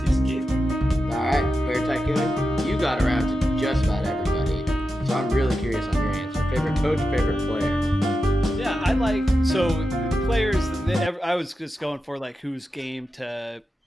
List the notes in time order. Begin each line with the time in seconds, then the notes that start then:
0.06 C2 C4 D#4, kick, closed hi-hat
0.28 closed hi-hat
0.48 A#1 C4, closed hi-hat
0.69 D#4, closed hi-hat
0.81 C2
0.90 kick, closed hi-hat
1.11 F2 F4, closed hi-hat
1.32 G4, kick, snare, closed hi-hat
1.43 C2
1.54 closed hi-hat
1.74 A#1 D#4, closed hi-hat
1.96 closed hi-hat
2.06 C3
2.16 F4, snare, closed hi-hat
2.36 C2 G4, closed hi-hat
2.58 snare, closed hi-hat
2.69 C2
2.79 D#4, closed hi-hat
3.00 C2 C4, kick, closed hi-hat
3.20 kick, closed hi-hat
3.41 A#1 C4, kick, closed hi-hat
3.62 D#4, closed hi-hat
3.73 C2
3.83 kick, closed hi-hat
4.04 F2 F4, closed hi-hat
4.25 G4, kick, snare, closed hi-hat
4.37 C2
4.46 kick, closed hi-hat
4.67 A#1 D#4, kick, closed hi-hat
4.89 snare, closed hi-hat
5.00 C3
5.09 F4, snare, closed hi-hat
5.30 C2 G4, snare, closed hi-hat
5.50 snare, closed hi-hat
5.62 G#1
5.72 D#4, closed hi-hat
5.93 G1 D4, kick, closed hi-hat
6.13 closed hi-hat
6.34 F1 D4, closed hi-hat
6.56 D#3, snare, closed hi-hat
6.67 G1
6.76 kick, snare, closed hi-hat
6.97 C2 F4, closed hi-hat
7.18 G4, kick, closed hi-hat
7.29 G1
7.39 snare, closed hi-hat
7.60 F1 D4, snare, closed hi-hat
7.82 snare, closed hi-hat
7.91 G2
8.02 F4, snare, closed hi-hat
8.23 G1 G4, snare, closed hi-hat
8.43 snare, closed hi-hat
8.54 G1
8.64 D#4, closed hi-hat
8.86 G#1 C4, kick, closed hi-hat
9.06 kick, closed hi-hat
9.28 D2 C4, kick, snare, closed hi-hat
9.49 D#4, closed hi-hat
9.60 G#1
9.69 kick, closed hi-hat
9.90 A#1 F4, closed hi-hat
10.11 G4, kick, closed hi-hat
10.23 G#1
10.32 kick, closed hi-hat
10.52 D2 D#4, kick, snare, closed hi-hat
10.74 snare, closed hi-hat
10.86 G#2
10.94 F4, snare, closed hi-hat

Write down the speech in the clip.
He just gave them. All right, Bear Tycoon, you got around to just about everybody, so I'm really curious on your answer. Favorite coach, favorite player. Yeah, I liked so players. that I was just going for like whose game to